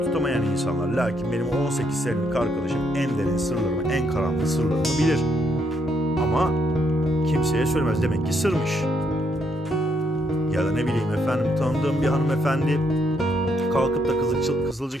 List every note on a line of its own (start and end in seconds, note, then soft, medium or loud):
0.00 0.92 F3 medium
0.00 1.80 G#3 soft
0.00 0.35 F4 medium
0.06 1.23 C#4 soft
0.35 0.93 C#3 medium
0.35 1.51 F4 medium
0.93 1.48 F3 medium
1.24 1.49 C#4 medium
1.52 2.10 C#3 medium
1.52 2.68 F4 medium
1.83 3.84 G#3 medium
2.11 3.25 F3 medium
2.41 3.55 C#4 medium
2.70 3.27 C#3 medium
2.70 3.85 F4 medium
3.26 3.80 F3 medium
3.57 3.81 C#4 medium
3.84 6.15 D#2 medium
3.84 5.01 F#4 medium
4.16 6.13 A#3 medium
4.42 5.58 D#3 medium
4.71 4.85 C4 medium
4.85 5.86 D#4 soft
5.01 5.58 A#2 medium
5.01 6.13 F#4 medium
5.59 6.74 D#3 medium
5.88 7.06 D#4 medium
6.17 7.92 D#2 medium
6.17 7.33 F#4 medium
6.46 8.48 A#3 soft
6.75 8.52 D#3 medium
7.06 8.55 D#4 soft
7.34 8.52 A#2 medium
7.34 8.49 F#4 medium
7.94 8.22 F2 medium
8.23 8.52 F#2 medium
8.52 10.83 G#2 medium
8.52 9.10 D#3 medium
8.52 8.82 C4 medium
8.52 9.41 D#4 medium
8.52 9.71 G#4 medium
8.83 10.84 C4 soft
9.11 9.70 D#3 medium
9.41 10.57 D#4 soft
9.71 10.28 D#3 medium
9.71 10.83 F#4 medium
10.29 11.43 D#3 medium
10.58 10.83 D#4 medium
10.87 13.15 G#2 medium
10.87 12.03 G#4 medium
11.17 13.16 C4 medium
11.45 12.02 D#3 medium
11.74 12.89 D#4 medium
12.04 12.60 D#3 medium
12.04 13.15 F#4 medium
12.61 13.19 D#3 medium
12.90 13.15 D#4 medium
13.18 14.71 F#2 medium
13.18 13.75 F#3 medium
13.18 13.47 A#3 medium
13.18 14.04 A#4 medium
13.47 14.71 A#3 medium
13.75 14.71 F#3 medium
14.05 14.34 A#4 medium
14.34 14.71 C#3 medium
14.34 14.71 A#4 medium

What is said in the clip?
tutamayan insanlar. Lakin benim 18 senelik arkadaşım en derin sırlarımı, en karanlık sırlarımı bilir. Ama kimseye söylemez. Demek ki sırmış. Ya da ne bileyim efendim tanıdığım bir hanımefendi kalkıp da Kızılcık,